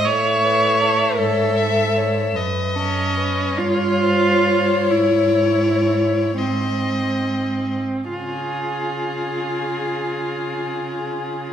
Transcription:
0.05 1.19 A2 medium
0.05 1.19 C#5 medium
0.05 0.46 C#5 medium
0.05 1.18 E5 medium
0.44 0.83 B4 medium
0.81 1.18 A4 medium
1.17 2.35 G#2 medium
1.17 2.35 A4 medium
1.17 1.59 C#5 medium
1.17 2.37 E5 medium
1.57 1.99 E5 medium
1.97 2.37 C#5 medium
2.35 3.56 F#2 medium
2.35 2.77 B4 medium
2.35 3.60 D#5 medium
2.75 3.59 C#4 medium
2.75 3.19 A4 medium
3.17 3.61 B4 medium
3.58 4.92 G2 medium
3.58 4.92 F4 medium
3.58 4.03 C#5 medium
3.58 6.38 C#5 medium
4.01 4.44 C5 medium
4.45 4.93 C5 medium
4.91 6.38 G#2 medium
4.91 6.38 E4 medium
4.91 6.39 C#5 medium
6.38 7.77 G#2 soft
6.38 8.07 C4 medium
6.38 7.20 C5 soft
6.38 7.79 D#5 soft
8.09 11.53 C#3 soft
8.09 11.53 F4 soft
8.09 11.53 G#4 soft

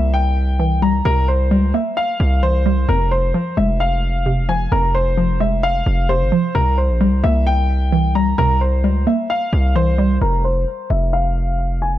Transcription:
0.00 1.01 C2 loud
0.00 0.37 C3 medium
0.00 0.81 G3 loud
0.00 1.05 A#3 medium
0.00 0.11 E5 medium
0.14 0.78 G5 medium
0.59 1.74 E3 medium
0.82 1.50 G3 medium
0.82 1.03 A#5 medium
1.05 1.53 C2 loud
1.05 2.20 C3 loud
1.05 1.26 A#4 loud
1.28 1.71 C5 medium
1.51 1.73 C#2 loud
1.51 2.65 G3 loud
1.74 2.89 A#3 medium
1.74 1.95 E5 medium
1.97 2.40 F5 medium
2.20 2.86 C2 loud
2.43 2.89 E3 medium
2.43 2.86 C5 medium
2.66 2.89 G3 medium
2.89 3.33 F1 loud
2.89 4.03 F2 medium
2.89 3.09 A#4 medium
3.11 3.55 C5 medium
3.34 4.48 F3 loud
3.57 4.68 F1 loud
3.57 4.72 G#3 medium
3.57 3.78 E5 medium
3.80 4.45 F5 medium
4.26 5.40 C3 medium
4.49 5.16 F3 medium
4.49 4.69 G#5 medium
4.72 5.82 F1 loud
4.72 5.86 F2 medium
4.72 4.92 A#4 medium
4.95 5.38 C5 medium
5.17 6.31 F3 medium
5.40 6.55 G#3 medium
5.40 5.61 E5 medium
5.63 6.06 F5 loud
5.86 6.22 F1 loud
6.09 6.54 C3 medium
6.09 6.52 C5 medium
6.21 6.32 G1 loud
6.32 6.55 F3 medium
6.55 6.91 C2 loud
6.55 7.69 C3 medium
6.55 6.75 A#4 loud
6.78 7.21 C5 medium
6.89 7.08 A#1 loud
7.01 8.14 G3 medium
7.07 7.23 C2 loud
7.24 8.34 C2 loud
7.24 8.38 A#3 medium
7.24 7.44 E5 medium
7.47 8.11 G5 medium
7.92 9.07 E3 medium
8.15 8.83 G3 medium
8.15 8.36 A#5 medium
8.38 8.85 C2 loud
8.38 9.53 C3 medium
8.38 8.59 A#4 loud
8.61 9.04 C5 medium
8.84 9.06 C#2 loud
8.84 9.97 G3 medium
9.07 10.21 A#3 medium
9.07 9.27 E5 medium
9.30 9.73 F5 medium
9.53 10.19 C2 loud
9.76 10.21 E3 medium
9.76 10.19 C5 medium
9.98 10.21 G3 medium
10.21 10.65 F1 loud
10.21 10.42 A#4 medium
10.44 10.87 C5 medium
10.90 11.98 F1 loud
10.90 11.11 E5 medium
11.13 11.78 F5 medium
11.82 11.98 G#5 medium

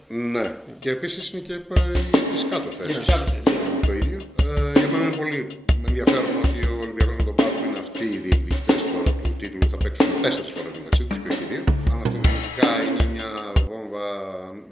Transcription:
0.44 closed hi-hat medium
0.82 closed hi-hat medium
1.20 closed hi-hat soft
1.76 kick loud
1.76 closed hi-hat medium
1.95 kick medium
1.95 snare soft
1.95 closed hi-hat medium
2.13 snare loud
2.13 closed hi-hat medium
2.33 closed hi-hat medium
2.52 snare soft
2.52 closed hi-hat medium
2.72 closed hi-hat medium
2.90 snare soft
2.90 closed hi-hat medium
3.09 kick loud
3.09 closed hi-hat medium
3.27 kick medium
3.27 closed hi-hat medium
3.46 snare loud
3.46 closed hi-hat medium
3.65 closed hi-hat medium
3.83 kick medium
3.83 closed hi-hat medium
4.02 kick medium
4.02 closed hi-hat medium
4.20 closed hi-hat medium
4.39 kick loud
4.39 closed hi-hat medium
4.56 kick medium
4.56 closed hi-hat soft
4.76 snare loud
4.76 closed hi-hat medium
4.94 closed hi-hat medium
5.13 closed hi-hat medium
5.32 closed hi-hat medium
5.50 closed hi-hat medium
5.69 kick loud
5.69 closed hi-hat medium
5.88 kick medium
5.88 closed hi-hat medium
6.07 snare loud
6.07 closed hi-hat medium
6.25 snare soft
6.25 closed hi-hat medium
6.44 kick medium
6.44 snare soft
6.44 closed hi-hat medium
6.63 kick medium
6.63 closed hi-hat medium
6.82 closed hi-hat medium
7.00 kick loud
7.00 closed hi-hat medium
7.20 kick medium
7.20 closed hi-hat medium
7.38 snare loud
7.38 closed hi-hat medium
7.57 closed hi-hat medium
7.76 closed hi-hat medium
7.95 snare soft
7.95 closed hi-hat medium
8.12 closed hi-hat medium
8.32 kick loud
8.32 closed hi-hat medium
8.51 kick medium
8.51 snare soft
8.51 closed hi-hat medium
8.69 snare loud
8.69 closed hi-hat medium
8.88 closed hi-hat medium
9.06 kick medium
9.06 closed hi-hat medium
9.25 kick medium
9.25 closed hi-hat medium
9.44 closed hi-hat medium
9.62 kick loud
9.62 closed hi-hat medium
9.81 kick medium
9.81 closed hi-hat medium
10.00 snare loud
10.00 closed hi-hat medium
10.18 closed hi-hat medium
10.37 closed hi-hat medium
10.56 snare soft
10.56 closed hi-hat medium
10.74 closed hi-hat medium
10.92 kick loud
10.92 closed hi-hat medium
11.11 high tom soft
11.30 snare medium
11.67 kick medium
11.67 mid tom medium
11.87 kick medium
12.05 floor tom medium
12.24 kick loud
12.24 crash loud
12.43 closed hi-hat medium
12.62 snare loud
12.62 closed hi-hat loud
12.82 snare soft
12.82 closed hi-hat medium
13.00 kick medium
13.00 closed hi-hat medium
13.19 closed hi-hat medium
13.37 closed hi-hat medium
13.56 kick loud
13.56 closed hi-hat medium

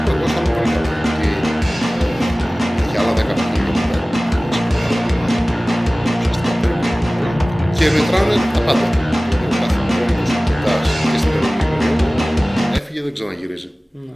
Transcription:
0.07 0.23 D#2 loud
0.07 kick loud
0.07 ride medium
0.26 0.43 D#2 medium
0.26 snare loud
0.46 0.62 A#2 medium
0.46 kick loud
0.46 ride medium
0.65 0.81 D#2 medium
0.65 snare loud
0.75 kick medium
0.85 1.01 D#2 loud
0.85 kick medium
0.85 ride medium
1.04 1.20 D#2 medium
1.04 snare loud
1.23 1.40 D#2 medium
1.23 kick loud
1.23 ride medium
1.43 1.59 D#2 medium
1.43 snare loud
1.62 1.78 F1 loud
1.62 kick loud
1.62 crash loud
1.81 1.98 F1 medium
1.81 snare loud
2.01 2.17 F1 medium
2.01 kick loud
2.01 ride medium
2.20 2.36 F1 medium
2.20 snare loud
2.30 kick medium
2.40 2.56 F1 loud
2.40 kick loud
2.40 ride medium
2.59 2.75 F1 loud
2.59 snare loud
2.78 2.94 F1 medium
2.78 kick loud
2.78 ride medium
2.98 3.14 F1 medium
2.98 snare loud
3.17 3.33 F1 medium
3.17 kick loud
3.17 ride medium
3.36 3.52 F1 medium
3.36 snare loud
3.55 3.72 C2 medium
3.55 kick loud
3.55 ride medium
3.75 3.91 F1 medium
3.75 snare loud
3.84 kick medium
3.94 4.10 F1 loud
3.94 kick medium
3.94 ride medium
4.13 4.30 F1 loud
4.13 snare loud
4.32 4.48 F1 medium
4.32 kick loud
4.32 ride medium
4.52 4.68 A#1 loud
4.52 snare loud
4.71 4.87 A#1 loud
4.71 kick loud
4.71 crash loud
4.90 5.07 A#1 medium
4.90 snare loud
5.09 5.26 A#1 medium
5.09 kick loud
5.09 ride medium
5.28 5.45 A#1 medium
5.28 snare loud
5.38 kick medium
5.48 5.64 A#1 loud
5.48 kick medium
5.48 ride medium
5.67 5.84 A#1 loud
5.67 snare loud
5.86 6.03 A#1 loud
5.86 kick loud
5.86 ride medium
6.06 6.22 A#1 medium
6.06 snare loud
6.25 6.41 A#1 medium
6.25 kick loud
6.25 ride medium
6.44 6.61 A#1 medium
6.44 snare loud
6.63 6.80 F2 medium
6.63 kick loud
6.63 ride medium
6.83 6.99 A#1 medium
6.83 snare loud
6.92 kick medium
7.02 7.18 A#1 loud
7.02 kick loud
7.02 snare medium
7.21 7.37 A#1 loud
7.21 high tom medium
7.40 7.56 A#1 medium
7.40 kick loud
7.40 mid tom medium
7.59 7.76 A#1 medium
7.59 floor tom medium
7.78 8.15 A#1 loud
7.78 kick loud
7.78 crash loud
7.98 snare loud
8.17 8.35 A#2 medium
8.17 kick loud
8.17 ride medium
8.36 8.54 D2 medium
8.36 snare loud
8.55 8.73 A#2 loud
8.55 kick loud
8.55 ride medium
8.74 8.93 A#1 loud
8.74 snare loud
8.93 9.12 D#2 loud
8.93 kick loud
8.93 ride medium
9.13 9.31 F1 loud
9.13 snare loud
9.32 9.50 F1 medium
9.32 kick loud
9.32 ride medium
9.51 9.69 F1 medium
9.51 snare loud
9.70 9.88 C2 medium
9.70 kick loud
9.70 ride medium
9.89 10.08 F2 loud
9.89 snare loud
10.09 10.27 A#1 medium
10.09 kick loud
10.09 ride medium
10.28 10.46 F1 loud
10.28 snare loud
10.47 10.65 D2 loud
10.47 kick loud
10.47 ride medium
10.67 10.84 D#2 medium
10.67 snare loud
10.85 11.21 D#2 loud
10.85 kick loud
10.85 crash loud
11.04 snare loud
11.23 11.41 D#3 medium
11.23 kick loud
11.23 ride medium
11.42 11.60 G2 medium
11.42 snare loud
11.61 11.79 D#3 loud
11.61 kick loud
11.61 ride medium
11.80 11.98 D#2 loud
11.80 snare loud
11.99 12.17 D#2 loud
11.99 kick loud
11.99 ride medium
12.18 12.37 D#2 medium
12.18 snare loud
12.37 12.56 G1 loud
12.37 kick loud
12.37 ride medium
12.56 12.75 G1 medium
12.56 snare loud
12.75 ride medium

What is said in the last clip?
Εγώ αισθάνομαι πολύ καλά. Ότι ε, έχει άλλα 10 παιχνίδια μετά μεταξύ των καλών ομάδων. ε, Ουσιαστικά ντέρμπι, όλα. Και μετράνε τα πάντα. Δηλαδή, ο κάθε πόντος που πετάς και στην κανονική περίοδο έφυγε, δεν ξαναγυρίζει.